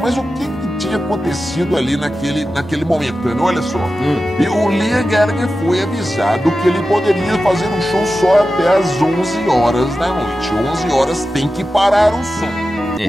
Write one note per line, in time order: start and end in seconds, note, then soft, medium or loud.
0.03 1.19 D#2 soft
0.03 0.45 C4 soft
0.43 1.06 G#3 soft
0.43 1.25 D#4 soft
0.83 1.19 C4 soft
0.83 1.19 F#4 soft
1.23 2.42 E2 soft
1.23 2.04 C#4 soft
1.65 2.29 G#3 soft
2.04 2.41 C#4 soft
2.04 2.41 E4 soft
2.46 3.70 F2 soft
2.87 3.58 G#3 soft
2.87 3.75 B3 soft
3.32 3.70 C#4 soft
3.73 4.88 F#2 soft
3.73 4.54 F#4 medium
4.15 4.76 A3 soft
4.52 4.87 C#4 soft
4.52 4.90 E4 medium
4.92 7.17 G2 soft
4.92 5.32 D#4 medium
5.30 5.91 A#3 soft
5.30 5.69 C#4 soft
5.67 6.07 C4 medium
5.67 6.29 D#4 soft
6.05 6.68 C#4 soft
6.05 6.43 G4 medium
6.44 7.05 D#4 soft
6.44 6.81 F4 medium
6.82 7.21 C#4 soft
6.82 7.21 G4 medium
7.19 9.52 A1 soft
7.19 7.59 F#4 medium
7.57 8.20 F#3 soft
7.57 8.36 A4 medium
7.97 8.58 E4 soft
8.34 8.97 C#4 soft
8.34 8.76 G#4 medium
8.74 9.39 E4 soft
8.74 9.15 F#4 medium
9.13 9.56 C#4 soft
9.13 9.56 E4 medium
9.54 11.92 B1 soft
9.54 9.98 D#4 medium
9.97 10.61 F#3 soft
9.97 10.79 G#4 medium
10.37 11.01 D#4 soft
10.77 11.40 B3 soft
10.77 11.17 F#4 medium
11.16 11.80 D#4 soft
11.56 11.96 B3 soft
11.95 12.97 E2 soft
11.95 12.78 E4 medium
12.37 12.97 G#3 soft
12.77 12.97 B3 soft
12.77 12.97 D#4 medium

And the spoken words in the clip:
Mas o que, que tinha acontecido ali naquele, naquele momento, crânio? Olha só. E o Liam Gallagher foi avisado que ele poderia fazer o show só até as 11 horas da noite. 11 horas tem que parar o som. É.